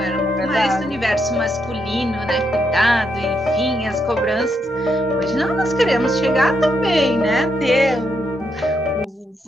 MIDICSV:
0, 0, Header, 1, 3, 480
1, 0, Start_track
1, 0, Key_signature, -3, "minor"
1, 0, Tempo, 468750
1, 905, Time_signature, 4, 2, 24, 8
1, 9260, End_track
2, 0, Start_track
2, 0, Title_t, "Felt piano"
2, 0, Program_c, 0, 0
2, 0, Note_on_c, 0, 75, 75
2, 154, Note_off_c, 0, 75, 0
2, 187, Note_on_c, 0, 74, 83
2, 865, Note_off_c, 0, 74, 0
2, 1152, Note_on_c, 0, 75, 75
2, 1377, Note_off_c, 0, 75, 0
2, 1389, Note_on_c, 0, 74, 87
2, 2306, Note_off_c, 0, 74, 0
2, 2343, Note_on_c, 0, 72, 96
2, 2572, Note_off_c, 0, 72, 0
2, 2590, Note_on_c, 0, 75, 95
2, 2816, Note_off_c, 0, 75, 0
2, 3310, Note_on_c, 0, 74, 84
2, 3536, Note_off_c, 0, 74, 0
2, 3546, Note_on_c, 0, 75, 91
2, 3997, Note_off_c, 0, 75, 0
2, 4030, Note_on_c, 0, 74, 84
2, 4256, Note_off_c, 0, 74, 0
2, 4266, Note_on_c, 0, 72, 95
2, 4494, Note_off_c, 0, 72, 0
2, 4502, Note_on_c, 0, 70, 80
2, 4731, Note_off_c, 0, 70, 0
2, 4982, Note_on_c, 0, 75, 81
2, 5212, Note_off_c, 0, 75, 0
2, 5223, Note_on_c, 0, 74, 78
2, 6143, Note_off_c, 0, 74, 0
2, 6186, Note_on_c, 0, 72, 86
2, 6414, Note_off_c, 0, 72, 0
2, 6425, Note_on_c, 0, 75, 71
2, 6653, Note_off_c, 0, 75, 0
2, 7150, Note_on_c, 0, 74, 79
2, 7376, Note_off_c, 0, 74, 0
2, 7382, Note_on_c, 0, 75, 79
2, 7835, Note_off_c, 0, 75, 0
2, 7867, Note_on_c, 0, 74, 81
2, 8545, Note_off_c, 0, 74, 0
2, 8830, Note_on_c, 0, 75, 81
2, 9056, Note_off_c, 0, 75, 0
2, 9068, Note_on_c, 0, 74, 85
2, 9260, Note_off_c, 0, 74, 0
2, 9260, End_track
3, 0, Start_track
3, 0, Title_t, "Woodwind section"
3, 0, Program_c, 1, 71
3, 0, Note_on_c, 1, 36, 82
3, 0, Note_on_c, 1, 48, 74
3, 0, Note_on_c, 1, 63, 74
3, 0, Note_on_c, 1, 72, 91
3, 867, Note_off_c, 1, 36, 0
3, 868, Note_off_c, 1, 48, 0
3, 868, Note_off_c, 1, 63, 0
3, 886, Note_off_c, 1, 72, 0
3, 903, Note_on_c, 1, 39, 81
3, 903, Note_on_c, 1, 46, 75
3, 903, Note_on_c, 1, 67, 87
3, 904, Note_on_c, 1, 50, 76
3, 4571, Note_off_c, 1, 39, 0
3, 4571, Note_off_c, 1, 46, 0
3, 4571, Note_off_c, 1, 50, 0
3, 4571, Note_off_c, 1, 67, 0
3, 4745, Note_on_c, 1, 36, 81
3, 4745, Note_on_c, 1, 48, 74
3, 4745, Note_on_c, 1, 63, 72
3, 4745, Note_on_c, 1, 70, 91
3, 8547, Note_off_c, 1, 36, 0
3, 8547, Note_off_c, 1, 48, 0
3, 8547, Note_off_c, 1, 63, 0
3, 8547, Note_off_c, 1, 70, 0
3, 8582, Note_on_c, 1, 39, 79
3, 8583, Note_on_c, 1, 51, 72
3, 8583, Note_on_c, 1, 67, 88
3, 8584, Note_on_c, 1, 50, 74
3, 9260, Note_off_c, 1, 39, 0
3, 9260, Note_off_c, 1, 50, 0
3, 9260, Note_off_c, 1, 51, 0
3, 9260, Note_off_c, 1, 67, 0
3, 9260, End_track
0, 0, End_of_file